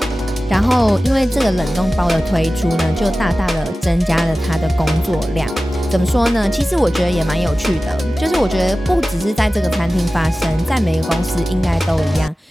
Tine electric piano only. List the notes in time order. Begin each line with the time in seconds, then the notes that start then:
Already playing: A#3 C#4 D#4 F#4 B4
0.17 A#2 C#4 D#4 F#4 B4
0.52 A#3 C#4 D#4 F#4 B4
0.86 A#3 C#4 D#4 F#4 B4
1.30 G#3 B3 D#4 F#4 A#4
1.54 G#3 B3 D#4
1.59 F#4 A#4
2.15 G#3 B3 D#4
2.20 F#4 A#4
2.69 G#3 B3 D#4 F#4 A#4
2.95 G#3 B3 D#4 F#4 A#4
3.30 G#3 B3 D#4 F#4 A#4
3.64 G#3 C#4 F4 F#4 A#4
4.08 G#3 C#4 F4 F#4 A#4
4.32 G#3 C#4 F4
4.37 F#4 A#4
4.93 G#3 C#4 F4
4.98 F#4 A#4
5.46 G#3 C#4 F4 F#4 A#4
5.72 G#3 C#4 F4 F#4 A#4
6.07 G#3 C#4 F4 F#4 A#4
6.42 G#3 C#4 F4 F#4 A#4
6.85 G#3 C#4 D#4 F#4 B4
7.09 G#3 C#4 D#4
7.14 F#4 B4
7.70 G#3 C#4 D#4
7.75 F#4 B4
8.24 G#3 C#4 D#4 F#4 B4
8.50 G#3 C#4 D#4 F#4 B4
8.84 G#3 C#4 D#4 F#4 B4
9.19 G#3 C#4 D#4 F#4 B4
9.62 A#3 C#4 D#4 F#4 B4
9.87 A#2 C#4 D#4
9.91 F#4 B4
10.47 A#2 C#4 D#4
10.52 F#4 B4
11.01 A#3 C#4 D#4 F#4 B4
11.27 A#2 C#4 D#4 F#4 B4
11.96 G#3 B3 D#4 F#4 C#5
12.14 G#3 B3 D#4 F#4 A#4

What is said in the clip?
然后因为这个冷冻包的推出呢，就大大的增加了他的工作量。怎么说呢？其实我觉得也蛮有趣的，就是我觉得不只是在这个餐厅发生，在每个公司应该都一样。